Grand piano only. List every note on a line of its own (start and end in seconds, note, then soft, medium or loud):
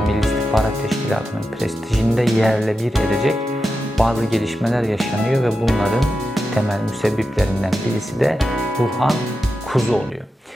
0.00 0.20 C#4 medium
0.00 0.23 D#4 medium
0.00 0.23 F#4 medium
0.00 0.23 B4 medium
0.00 0.19 D#5 medium
0.00 0.24 F#5 medium
0.00 0.25 G#5 medium
0.00 0.25 B5 medium
0.22 2.91 C#4 medium
0.22 2.92 E4 medium
0.22 2.92 G#4 medium
0.22 2.92 C#5 medium
2.95 5.64 C#4 medium
2.95 5.65 E4 medium
2.95 5.65 G#4 medium
2.95 5.65 C#5 medium
5.00 5.16 G#5 medium
5.18 5.65 E5 medium
5.67 8.37 C#4 medium
5.67 8.37 D#4 medium
5.67 8.37 F#4 medium
5.67 8.38 B4 medium
8.40 10.10 C#4 medium
8.40 10.10 D#4 medium
8.40 10.10 F#4 medium
8.40 10.10 B4 medium